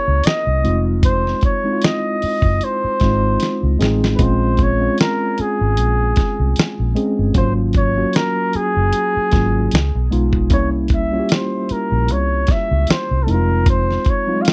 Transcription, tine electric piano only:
0.00 0.65 A#3 medium
0.00 0.65 C#4 medium
0.00 0.65 E4 medium
0.00 0.65 A#4 medium
0.63 1.43 G#3 medium
0.63 1.43 C4 medium
0.63 1.44 D#4 medium
0.63 1.44 F4 medium
1.64 2.75 G#3 medium
1.64 2.75 C4 medium
1.64 2.75 D#4 medium
1.64 1.71 E4 medium
1.72 2.79 F4 medium
3.01 3.66 G#3 medium
3.01 3.66 C4 medium
3.01 3.66 D#4 medium
3.01 3.67 F4 medium
3.79 4.12 G#3 medium
3.79 4.12 C4 medium
3.79 4.12 D#4 medium
3.79 4.13 G#4 medium
4.19 4.67 G#3 medium
4.19 4.67 C4 medium
4.19 4.68 C#4 medium
4.19 4.68 F4 medium
4.80 6.06 G#3 medium
4.80 6.06 C4 medium
4.80 6.07 C#4 medium
4.80 6.07 F4 medium
6.95 7.28 G#3 medium
6.95 7.28 C4 medium
6.95 7.28 C#4 medium
6.95 7.29 G#4 medium
7.34 7.83 F#3 medium
7.34 7.83 A#3 medium
7.34 7.83 C#4 medium
7.34 7.84 F4 medium
7.96 9.06 F#3 medium
7.96 9.07 A#3 medium
7.96 9.07 C#4 medium
7.96 9.07 F#4 medium
9.32 9.71 F#3 medium
9.32 9.72 A#3 medium
9.32 9.72 C#4 medium
9.32 9.72 F4 medium
10.11 10.43 G#3 medium
10.11 10.44 B3 medium
10.11 10.44 D#4 medium
10.11 10.44 F4 medium
10.51 10.99 G3 medium
10.51 10.99 A#3 medium
10.51 11.00 C#4 medium
10.51 11.00 E4 loud
11.12 12.38 G3 medium
11.12 12.38 A#3 medium
11.12 12.38 C#4 medium
11.12 11.18 F4 medium
11.20 12.42 G4 medium
13.27 14.06 G#3 medium
13.27 14.06 C4 medium
13.27 14.07 D#4 medium
13.27 13.35 E4 medium
13.34 14.10 F4 medium
14.27 14.33 F#3 medium
14.27 14.53 C4 medium
14.27 14.53 D#4 medium
14.27 14.53 F4 medium
14.34 14.53 G#3 medium

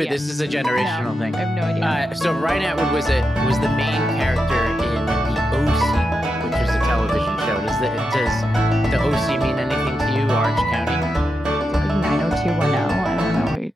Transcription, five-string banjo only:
2.49 2.90 D3 medium
2.65 3.06 A3 medium
2.78 2.92 D4 medium
2.93 3.21 D4 medium
3.06 3.65 A3 medium
3.23 3.35 D4 medium
3.36 3.50 D4 medium
3.52 3.65 D4 medium
3.65 4.07 A3 medium
3.81 4.08 G4 medium
3.93 4.35 C#4 medium
4.09 4.48 G4 medium
4.22 4.64 A3 medium
4.38 4.65 E4 medium
4.51 4.80 G4 medium
4.66 4.80 E4 medium
4.80 5.08 D4 medium
4.96 5.35 A3 medium
5.09 5.24 D4 medium
5.25 5.52 D4 medium
5.38 5.65 A3 medium
5.53 5.82 D4 medium
5.67 5.96 A3 medium
5.83 5.96 D4 medium
5.95 6.37 E3 medium
6.12 6.51 G#3 medium
6.25 6.66 E4 medium
6.41 6.80 B3 medium
6.54 6.95 G#3 medium
6.69 6.97 E4 medium
6.83 7.11 B3 medium
6.98 7.12 E4 medium
7.12 7.39 D4 medium
7.27 7.68 A3 medium
7.40 7.55 D4 medium
7.56 7.83 D4 medium
7.68 7.97 A3 medium
7.85 8.13 D4 medium
7.98 8.42 A3 medium
8.14 8.27 D4 medium
8.27 8.69 C#4 medium
8.43 8.82 A3 medium
8.55 8.97 E4 medium
8.72 9.11 G4 medium
8.84 9.12 A3 medium
9.00 9.27 E4 medium
9.13 9.40 A3 medium
9.28 9.42 E4 medium
9.42 9.84 A3 medium
9.57 9.69 D4 medium
9.70 9.99 D4 medium
9.87 10.27 A3 medium
10.00 10.15 D4 medium
10.16 10.43 D4 medium
10.29 10.58 A3 medium
10.44 10.58 D4 medium
10.58 11.00 E3 medium
10.74 11.13 G#3 medium
10.87 11.16 E4 medium
11.03 11.16 B3 medium
11.15 11.57 D3 medium
11.45 11.60 D4 medium
11.61 11.73 D4 medium
11.74 12.01 D4 medium
11.90 13.18 A3 medium
12.02 12.18 D4 medium
12.19 12.31 D4 medium
12.32 12.47 D4 medium
12.48 12.60 D4 medium
12.61 12.75 D4 medium
12.77 12.90 D4 medium
12.90 13.31 C#4 medium
13.06 13.45 E4 medium
13.18 13.55 A3 medium
13.34 13.55 C#4 medium
13.47 13.55 G4 medium

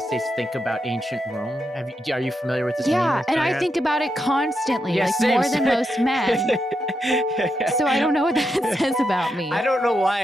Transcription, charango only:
0.08 0.24 E4 medium
0.08 0.23 A4 medium
0.08 0.24 E5 medium
0.08 0.22 A5 medium
0.23 0.38 E4 soft
0.23 0.39 A4 soft
0.23 0.39 A5 soft
0.38 0.67 B4 medium
0.38 0.68 D5 medium
0.38 0.68 F#5 medium
0.68 0.84 B4 medium
0.68 0.83 D5 medium
0.68 0.82 F#5 medium
0.83 0.96 D5 soft
0.83 0.97 F#5 medium
0.97 1.27 B4 medium
0.97 1.29 D5 medium
0.97 1.29 F#5 medium
1.29 1.45 B4 soft
1.29 1.45 D5 medium
1.29 1.43 F#5 medium
1.44 1.59 D5 soft
1.44 1.59 F#5 soft
1.59 1.90 B4 medium
1.59 1.91 D5 medium
1.59 1.91 F#5 medium
1.91 2.07 B4 medium
1.91 2.06 D5 medium
1.91 2.05 F#5 medium
2.06 2.22 D5 soft
2.06 2.21 F#5 medium
2.22 2.51 B4 medium
2.22 2.52 D5 medium
2.22 2.52 F#5 medium
2.52 2.68 B4 medium
2.52 2.69 D5 medium
2.52 2.68 F#5 medium
2.69 2.82 D5 soft
2.69 2.83 F#5 soft
2.83 3.13 B4 medium
2.83 3.14 D5 medium
2.83 3.14 F#5 medium
3.14 3.29 B4 medium
3.14 3.29 D5 medium
3.14 3.27 F#5 medium
3.28 3.43 D5 soft
3.28 3.44 F#5 medium
3.44 3.73 B4 medium
3.44 3.74 D5 loud
3.44 3.75 F#5 loud
3.75 3.90 B4 medium
3.75 3.91 D5 medium
3.75 3.89 F#5 medium
3.91 4.05 D5 soft
3.91 4.06 F#5 medium
4.06 4.34 A4 medium
4.06 4.35 D5 medium
4.06 4.36 F#5 medium
4.36 4.51 A4 medium
4.36 4.51 D5 medium
4.36 4.50 F#5 medium
4.51 4.65 D5 soft
4.51 4.66 F#5 medium
4.65 4.95 A4 medium
4.65 4.96 D5 medium
4.65 4.97 F#5 medium
4.97 5.12 A4 medium
4.97 5.12 D5 medium
4.97 5.11 F#5 medium
5.12 5.26 D5 soft
5.12 5.27 F#5 medium
5.27 5.56 A4 medium
5.27 5.57 D5 medium
5.27 5.57 F#5 loud
5.57 5.73 A4 medium
5.57 5.72 D5 medium
5.57 5.71 F#5 medium
5.72 5.88 D5 soft
5.72 5.88 F#5 medium
5.89 6.18 A4 medium
5.89 6.19 D5 medium
5.89 6.19 F#5 medium
6.19 6.34 A4 medium
6.19 6.34 D5 medium
6.19 6.34 F#5 medium
6.35 6.49 D5 medium
6.35 6.49 F#5 medium
6.50 6.79 A4 medium
6.50 6.79 D5 medium
6.50 6.80 F#5 medium
6.80 6.95 A4 medium
6.80 6.95 D5 medium
6.80 6.94 F#5 medium
6.95 7.09 D5 soft
6.95 7.09 F#5 medium
7.09 7.39 A4 loud
7.09 7.39 D5 medium
7.09 7.40 F#5 loud
7.40 7.55 A4 medium
7.40 7.55 D5 medium
7.40 7.54 F#5 medium
7.55 7.70 D5 soft
7.55 7.70 F#5 medium
7.70 7.99 B4 loud
7.70 8.00 D5 loud
7.70 8.01 F#5 loud
8.00 8.15 B4 medium
8.00 8.16 D5 medium
8.00 8.15 F#5 medium
8.16 8.30 D5 medium
8.16 8.30 F#5 medium
8.31 8.60 B4 medium
8.31 8.61 D5 medium
8.31 8.61 F#5 medium
8.61 8.76 B4 medium
8.61 8.76 D5 medium
8.61 8.74 F#5 medium
8.76 8.89 D5 soft
8.76 8.89 F#5 medium
8.90 9.19 B4 medium
8.90 9.20 D5 loud
8.90 9.21 F#5 loud
9.20 9.36 B4 medium
9.20 9.35 D5 medium
9.20 9.34 F#5 medium
9.35 9.50 D5 soft
9.35 9.50 F#5 soft
9.51 9.79 B4 medium
9.51 9.80 D5 medium
9.51 9.81 F#5 medium
9.80 9.96 B4 medium
9.80 9.96 D5 medium
9.80 9.94 F#5 medium
9.95 10.09 D5 soft
9.95 10.10 F#5 soft

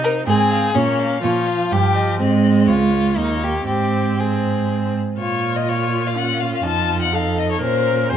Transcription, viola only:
0.00 0.27 D#4 medium
0.27 0.74 C4 medium
0.75 1.22 A#3 medium
1.24 2.21 F3 medium
2.20 3.16 G#3 medium
3.17 3.66 A#3 soft
3.67 4.91 C4 soft
5.18 6.17 F4 medium
6.15 6.66 C#4 soft
6.64 7.14 F4 medium
7.12 7.61 A4 soft
7.61 8.11 A#4 medium
8.09 8.16 C5 medium

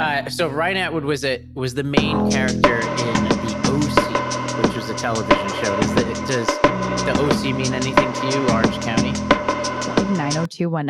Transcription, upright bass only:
0.00 1.94 E1 medium
1.97 3.08 E1 medium
3.15 3.58 E1 medium
3.64 5.75 E1 medium
5.82 6.24 E1 medium
6.64 7.08 B1 medium
7.15 7.27 E2 loud
7.31 8.41 E1 loud
8.48 8.91 E1 medium
8.97 10.45 E1 medium

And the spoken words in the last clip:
Uh, so Ryan Atwood was a was the main character in the OC, which was a television show. Does the does the OC mean anything to you, Orange County? So like 90210.